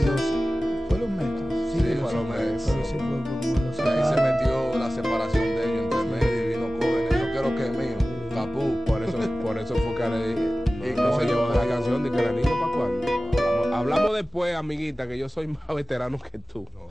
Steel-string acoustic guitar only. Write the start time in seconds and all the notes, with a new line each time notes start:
Already playing: A#3
0.03 C3 D4
0.17 E4
0.32 A#3
0.62 E4
0.89 G3 E4
1.21 A#3
1.50 E4
1.78 C3 E4
2.10 A#3
2.38 E4
2.68 G3 A#4
2.99 A#3
3.25 D4
3.42 E4
3.54 C3 E4
3.83 A#3
4.14 E4
4.43 G3 A#4
4.73 A#3
5.03 E4
5.33 C3 E4
5.63 A#3
5.93 E4
6.23 G3 E4
6.54 A#3
6.84 E4
7.12 C3 E4
7.43 A#3
7.74 E4
8.00 G3 E4
8.31 A#3
8.60 E4
8.86 C3 E4
9.16 A#3
9.46 E4
9.74 G3 A#4
10.05 A#3
10.36 E4
10.66 G2 F4
10.95 B3
11.23 F4
11.53 G3 B4
11.85 B3
12.13 F4
12.42 G2 F4
12.73 B3
13.02 F4
13.32 G3 B4
13.63 B3
13.92 D4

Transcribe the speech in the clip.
los fue los metros. sí, Sí, fue los los metros, pero sí fue, fue como los Y ahí se sacaron. metió la separación de ellos entre el Sí. medio y vino Cogen y dijo, ¿qué es lo que es mío? Capú. Por eso, por eso fue que le- no, se llevó de la canción de que el anillo para cuándo. No, hablamos, hablamos después, amiguita, que yo soy más veterano que tú.